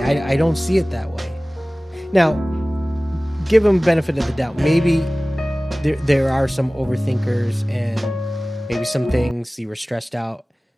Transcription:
0.00 F#3
0.04 D#2 A#3 C#4, brush sweep, snare
0.12 F#4 F5
1.18 C5, brush sweep, snare, hi-hat pedal
1.56 A#4
1.93 F#4
2.25 F#3
2.29 D2 A3 C4, brush sweep
2.37 E4
3.45 hi-hat pedal
3.82 E2, snare
4.20 D2, snare
4.55 C#2 F3 G#3, brush sweep, kick, crash
4.60 D#4 C#5
5.38 D#5
5.71 brush sweep, snare, hi-hat pedal
6.09 D#2
6.47 C2
6.82 G#2 G#3 C#4, brush sweep
7.96 brush sweep, snare, hi-hat pedal
8.03 C#5
8.71 muted upright bass stroke, snare
8.75 D#5
9.03 F#3 A3
9.09 D2 C4, brush sweep
9.14 D#4

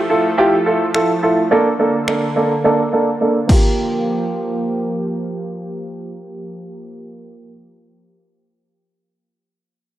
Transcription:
Already playing: F3 A3 A4
0.09 E4 F4 A4
0.38 E4 F4 G4
0.66 E4 F4 A4
0.94 E4 F4 A4, finger snap
1.23 E4 F4 A4
1.51 D3 A#3 D4 A4
1.79 A#3 D4 A4
2.08 A#3 D4 A4, finger snap
2.36 A#3 D4 A4
2.64 A#3 D4 A4
2.93 A#3 D4 A4
3.21 A#3 D4 A4
3.47 F3 A#3 F4 G4, kick, crash
3.51 G4

